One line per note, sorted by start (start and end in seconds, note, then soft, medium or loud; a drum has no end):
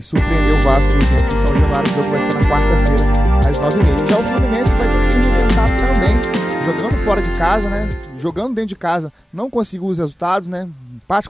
0.15 1.03 G1 medium
0.15 1.54 G3 medium
0.15 1.54 A#3 medium
0.15 4.66 A#3 medium
0.15 1.55 D4 medium
0.15 1.04 D4 loud
0.15 1.55 F4 medium
0.15 0.33 G4 loud
0.15 1.55 A5 loud
0.15 kick loud
0.15 shaker medium
0.34 5.52 G4 medium
0.34 shaker soft
0.43 0.72 G4 medium
0.43 9.14 D5 medium
0.62 shaker medium
0.74 0.83 C5 medium
0.74 shaker soft
0.90 1.01 G4 medium
0.90 shaker soft
1.01 1.21 C2 loud
1.01 1.32 C4 loud
1.01 snare medium
1.18 1.44 A#4 loud
1.18 9.15 A5 medium
1.18 kick medium
1.18 shaker medium
1.30 1.49 G1 medium
1.30 2.14 A#3 medium
1.30 shaker medium
1.46 1.52 D5 medium
1.46 shaker soft
1.55 1.68 D2 loud
1.55 2.38 G3 loud
1.55 2.38 A#3 medium
1.55 2.39 D4 medium
1.55 2.39 F4 medium
1.55 1.73 G4 medium
1.55 kick loud
1.59 2.40 A5 loud
1.74 shaker medium
1.86 2.12 G4 medium
1.86 snare medium
1.86 shaker medium
2.02 shaker soft
2.13 2.40 D4 medium
2.13 2.23 C5 medium
2.21 9.15 F5 medium
2.30 2.41 G4 medium
2.30 shaker medium
2.39 3.27 G1 medium
2.39 3.78 G3 medium
2.39 3.78 A#3 medium
2.39 3.79 D4 medium
2.39 2.94 D4 medium
2.39 3.79 F4 medium
2.39 kick loud
2.39 shaker medium
2.44 3.80 A5 medium
2.58 2.84 A#4 medium
2.58 shaker soft
2.86 2.92 D5 medium
2.86 shaker medium
2.97 3.13 G4 medium
2.97 shaker medium
3.14 shaker soft
3.25 3.45 C2 loud
3.25 3.52 G4 medium
3.42 kick loud
3.42 shaker medium
3.53 3.63 C5 medium
3.53 shaker medium
3.69 3.81 G4 medium
3.69 shaker soft
3.80 3.92 D2 medium
3.80 4.62 G3 loud
3.80 4.63 A#3 medium
3.80 4.63 D4 medium
3.80 4.64 F4 medium
3.80 4.64 A5 loud
3.80 kick loud
3.98 4.24 A#4 medium
3.98 shaker medium
4.10 snare medium
4.10 shaker medium
4.26 4.33 D5 medium
4.26 shaker soft
4.37 4.53 G4 medium
4.37 kick medium
4.54 shaker medium
4.64 5.52 F1 loud
4.64 6.02 F3 medium
4.64 6.03 A3 medium
4.64 6.03 C4 medium
4.64 9.14 C4 medium
4.64 6.04 D4 medium
4.64 5.47 D4 medium
4.64 4.93 G4 loud
4.64 6.04 A4 medium
4.64 kick loud
4.64 shaker medium
4.77 9.14 F4 loud
4.83 shaker soft
4.94 5.03 C5 medium
5.10 5.21 G4 medium
5.10 shaker medium
5.23 shaker medium
5.38 5.65 A4 medium
5.38 shaker soft
5.50 5.70 A1 medium
5.50 6.37 C4 loud
5.50 snare medium
5.66 5.73 D5 medium
5.66 kick loud
5.66 shaker medium
5.78 5.98 F1 loud
5.78 5.93 G4 loud
5.78 shaker medium
5.95 shaker soft
6.04 6.17 C2 loud
6.04 6.86 F3 loud
6.04 6.87 A3 medium
6.04 6.87 C4 medium
6.04 6.33 G4 medium
6.04 6.88 A4 loud
6.04 6.88 D5 medium
6.04 kick loud
6.23 shaker medium
6.34 6.92 D#4 loud
6.34 6.43 C5 medium
6.34 snare medium
6.34 shaker medium
6.51 6.62 G4 medium
6.51 shaker soft
6.78 7.05 A4 medium
6.78 shaker medium
6.88 7.75 F1 loud
6.88 8.27 F3 medium
6.88 8.27 A3 medium
6.88 8.28 C4 medium
6.88 8.28 D4 medium
6.88 8.59 F4 loud
6.88 kick loud
6.88 shaker medium
6.92 8.29 A4 loud
7.06 7.13 D5 medium
7.06 shaker soft
7.18 7.34 G4 medium
7.35 shaker medium
7.46 7.73 G4 medium
7.46 shaker medium
7.63 shaker soft
7.74 7.94 A1 medium
7.74 7.83 C5 medium
7.90 8.02 G4 medium
7.90 kick loud
7.90 shaker medium
8.03 shaker medium
8.18 8.29 A4 medium
8.18 shaker soft
8.30 8.41 F2 medium
8.30 kick loud
8.46 8.58 D5 loud
8.46 shaker medium
8.58 9.08 C2 medium
8.58 8.73 A4 medium
8.58 snare medium
8.58 shaker medium
8.75 shaker soft
8.86 8.96 A4 medium
8.86 kick medium
9.04 shaker medium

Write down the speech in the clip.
surpreender o Vasco dentro de São Januário. O jogo vai ser na quarta-feira, às nove e meia. Já o Fluminense vai ter que se reinventar também, jogando fora de casa, né? Jogando dentro de casa, não conseguiu os resultados, né? Empate